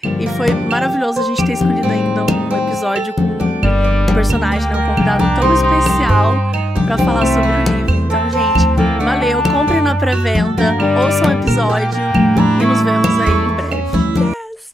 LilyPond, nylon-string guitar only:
\new Staff \with { instrumentName = "Nylon-string guitar" } { \time 4/4 \key g \minor \tempo 4 = 134 <g, d f bes d' g'>4 <g, d f bes d' g'>4 r4 <ees bes c' g'>8 <ees bes c' g'>8 | <a, ees g c'>4 <a, ees g c'>4 r4 <d a c' fis'>8 <a c' fis'>8 | <d g bes d' g'>4 <d g bes d' g'>4 r4 <g bes d' g'>8 <g bes d' g'>8 | <c ees g d' g'>4 <c ees g g'>4 r4 <ees g d' g'>8 <ees g d' g'>8 |
<c e a c' e'>4 <c e a c' e'>4 r4 <e a c' e'>8 <e a c' e'>8 | <d a d' fis'>4 <d a d' fis'>4 r4 <d a d' fis'>8 <a d' fis'>8 | <d g bes d' g'>4 <d g bes d' g'>4 r4 <g bes d' g'>8 <g bes d' g'>8 | <e g cis' e'>4 <e g cis' e'>4 r4 <e g cis' e'>8 <g cis' e'>8 | }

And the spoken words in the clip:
E foi maravilhoso a gente ter escolhido ainda um episódio com um personagem, né, um convidado tão especial para falar sobre o livro. Então, gente, valeu. Comprem na pré-venda, ouçam o episódio e nos vemos aí em breve. Yes!